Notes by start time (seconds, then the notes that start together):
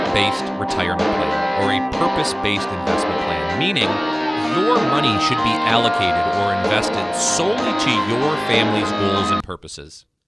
0.04 C2 C3 D#3 G3 C4 D4 G4, kick, closed hi-hat
0.35 C2 C3 G3 D4 G4, closed hi-hat
0.66 D#2 C3 D#3 G3 D4 G4, closed hi-hat
0.98 G2 C3 G3 C4 D4 G4, snare, closed hi-hat
1.29 F2 D#3 G3 D4 G4, closed hi-hat
1.61 C3 G3 D4 G4, closed hi-hat
1.93 C2 C3 D#3 G3 C4 D4 G4, kick, closed hi-hat
2.24 G2 C3 G3 D4 G4, closed hi-hat
2.55 C2 C3 D#3 G3 D4 G4, closed hi-hat
2.86 C3 G3 C4 D4 G4, snare, closed hi-hat
3.18 F2 D#3 G3 D4 G4, closed hi-hat
3.49 C3 G3 D4 G4, closed hi-hat
3.81 D#2 D#3 A#3 D#4 A#4, kick, closed hi-hat
4.13 D#3, closed hi-hat
4.31 G#4
4.44 D#2 D#3 A#3 D#5, closed hi-hat
4.75 D#2 D#3 A#3, snare, closed hi-hat
5.06 D#3 A#3, closed hi-hat
5.38 D#3 A#3 C5, closed hi-hat
5.69 A#1 A#2 D3 F3 A#3 A#4, kick, closed hi-hat
6.01 D#2 A#2, closed hi-hat
6.33 A#1 A#2 D3, closed hi-hat
6.64 A#1 A#2 D3, snare, closed hi-hat
6.96 A#1 A#2 D3, closed hi-hat
7.27 G1 A#2 D3, closed hi-hat
7.58 G#1 G#2 D#3 G#3 C4 D#4 D#5, kick, closed hi-hat
7.90 G#3 C4 C5, closed hi-hat
8.21 G#1 G#3 C4 G4, closed hi-hat
8.52 G#1 G#3 C4 G#4, snare, closed hi-hat
8.83 G#2 G#3 C4 D#5, closed hi-hat
9.16 B1 G#3 C4, closed hi-hat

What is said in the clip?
based retirement plan or a purpose based investment plan, meaning your money should be allocated or invested solely to your family's goals and purposes.